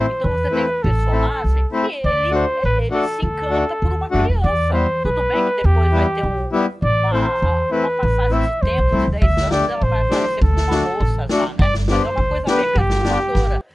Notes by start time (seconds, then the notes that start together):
Already playing: C5
0.23 E2 B4
0.51 A3 C4 E4
0.83 A1 A4
1.12 A3 C4 E4
1.44 C2
1.72 A3 C4 E4
2.04 D2 D5
2.31 A3 D4 F#4
2.35 C5
2.63 A1 B4
2.90 A3 D4 F#4 A4
3.22 D2 A4
3.50 A3 D4 F#4
3.82 D#2
4.11 F#1 A3 D4 F#4
4.29 E1
4.44 E2 D5
4.72 G3 B3 E4 C5
5.05 B1 B4
5.34 G3 B3 E4
5.64 E2 G4
5.92 G3 B3 E4
6.23 B1
6.52 G3 B3 E4
6.82 A1 D5
7.12 A3 C4 E4 C5
7.42 E2
7.71 A3 C4 E4 B4
8.03 A1
8.31 A3 C4 E4 E5
8.62 E2 C5
8.78 B1
8.92 C2 A3 C4 E4
9.07 D2
9.22 D2 E5, kick
9.37 snare
9.51 A3 D4 G4 D5, snare
9.81 A1 C5, kick
10.11 A3 D4 G4, snare
10.41 D2 A4, kick
10.57 snare
10.71 A3 D4 F#4, snare
11.00 A1, kick
11.29 A3 D4 F#4, snare
11.59 G1 D5, kick
11.74 snare
11.88 B3 D4 G4 C5, snare
12.18 D2, kick
12.47 B3 D4 G4 B4, snare
12.76 G1 G4, kick
12.90 snare
13.05 B3 D4 G4, snare
13.35 G#1, kick, snare